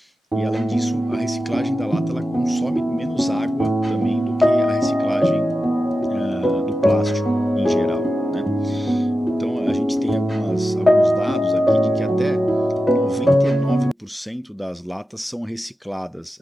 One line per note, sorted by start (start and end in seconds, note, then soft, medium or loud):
0.32 1.89 A2 soft
0.72 1.37 B3 soft
1.12 1.77 E4 soft
1.53 2.18 C#4 soft
1.92 2.58 E3 soft
2.34 3.01 B3 soft
2.76 3.43 E4 soft
3.19 3.60 C#4 soft
3.60 5.19 A2 soft
4.01 4.66 B3 soft
4.41 5.07 E4 soft
4.41 5.22 D#5 medium
4.82 5.47 C#4 soft
5.22 5.87 E3 soft
5.22 6.44 C#5 soft
5.63 6.28 B3 soft
6.02 6.68 E4 soft
6.43 6.85 C#4 soft
6.43 6.85 B4 medium
6.83 8.42 G#2 soft
6.83 7.65 C#5 medium
7.26 7.90 B3 soft
7.65 8.30 E4 soft
7.65 9.66 G#4 medium
8.05 8.70 C#4 soft
8.46 10.03 G#2 soft
8.87 9.51 B3 soft
9.27 9.91 E4 soft
9.67 10.07 C#4 soft
10.08 11.63 A2 soft
10.48 11.11 F#3 soft
10.86 11.51 E4 soft
10.86 11.67 D#5 medium
11.28 11.91 C#4 soft
11.67 13.23 A2 soft
11.67 12.87 C#5 medium
12.08 12.71 F#3 soft
12.48 13.11 E4 soft
12.87 13.28 C#4 soft
12.87 13.27 B4 medium
13.27 13.91 C#3 soft
13.27 13.91 C#5 medium
13.69 13.91 B3 soft